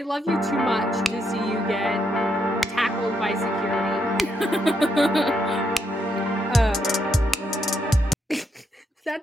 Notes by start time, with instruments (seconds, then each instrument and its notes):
0.27 tine electric piano G3 A#3 D4 F4 A4, supersaw synth G3 G4 A#4 F5 A5
0.47 supersaw synth G3 G4 A#4 F5 A5
0.55 tine electric piano G3 A#3 D4 F4 A4, supersaw synth G3 G4 A#4 F5 A5
0.77 supersaw synth G3 G4 A#4 F5 A5
0.86 supersaw synth G3 G4 A#4 F5 A5
1.06 supersaw synth G3 G4 A#4 F5 A5, finger snap
1.26 supersaw synth G3 G4 A#4 F5 G5
1.36 supersaw synth G3 G4 A#4 F5 C6
1.55 supersaw synth G3 G4 A#4 F5 G5
1.65 supersaw synth G3 G4 A#4 F5 A5
1.83 tine electric piano G3 A#3 D4 F4 A4, supersaw synth G3 G4 A#4 F5 A5
2.04 supersaw synth G3 G4 A#4 F5 A5
2.12 tine electric piano G3 A#3 D4 F4 A4, supersaw synth G3 G4 A#4 F5 A5
2.34 supersaw synth G3 G4 A#4 F5 A5
2.43 supersaw synth G3 G4 A#4 F5 A5
2.63 supersaw synth G3 G4, finger snap
2.82 supersaw synth G3 G4 A#4 F5 G5
2.93 supersaw synth G3 G4 A#4 F5 C6
3.12 supersaw synth G3 G4 A#4 F5 G5
3.22 supersaw synth G3 G4 A#4 F5 A5
3.40 tine electric piano G3 A#3 D4 F4 A4, supersaw synth G3 G4 A#4 F5 A5
3.61 supersaw synth G3 G4 A#4 F5 A5
3.69 tine electric piano G3 A#3 D4 F4 A4, supersaw synth G3 G4 A#4 F5 A5
3.91 supersaw synth G3 G4 A#4 F5 A5
4.00 supersaw synth G3 G4 A#4 F5 A5
4.20 supersaw synth A#4, finger snap
4.39 supersaw synth G3 G4 A#4 F5 G5
4.49 supersaw synth G3 G4 A#4 F5 C6
4.69 supersaw synth G3 G4 A#4 F5 G5
4.79 supersaw synth G3 G4 A#4 F5 A5
4.97 tine electric piano G3 A#3 D4 F4 A4, supersaw synth G3 G4 A#4 F5 A5
5.18 supersaw synth G3 G4 A#4 F5 A5
5.26 tine electric piano G3 A#3 D4 F4 A4, supersaw synth G3 G4 A#4 F5 A5
5.47 supersaw synth G3 G4 A#4 F5 A5
5.57 supersaw synth G3 G4 A#4 F5 A5
5.77 supersaw synth G3 G4 A#4 F5 A5, finger snap
5.96 supersaw synth G3 G4 A#4 F5 A#5
6.16 supersaw synth G3 G4 A#4 F5 G5
6.26 supersaw synth G3 G4 A#4 F5 C6
6.35 supersaw synth G3 G4 A#4 F5 A5
6.54 tine electric piano G3 C4 D4 D#4 A#4, supersaw synth G3 G4 D5 D#5 A#5, kick, closed hi-hat
6.75 supersaw synth G3 G4 D5 D#5 A#5, closed hi-hat
6.83 tine electric piano G3 C4 D4 D#4, supersaw synth G3 G4 D5 D#5 A#5, closed hi-hat
6.87 tine electric piano A#4, closed hi-hat
6.94 closed hi-hat
7.04 supersaw synth G3 G4 D5 D#5 A#5
7.14 supersaw synth G3 G4 D5 D#5 A#5, kick, closed hi-hat
7.33 supersaw synth G3 G4 D5 D#5 A#5, finger snap, closed hi-hat
7.53 supersaw synth G3 G4 D5 D#5 A5, closed hi-hat
7.63 supersaw synth G3 G4 D5 D#5 A#5, closed hi-hat
7.68 closed hi-hat
7.73 closed hi-hat
7.83 supersaw synth G3 G4 D5 D#5 A5
7.92 supersaw synth G3 G4 D5 D#5 A#5, kick, closed hi-hat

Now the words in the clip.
love you too much to see you get tackled by security. Um, that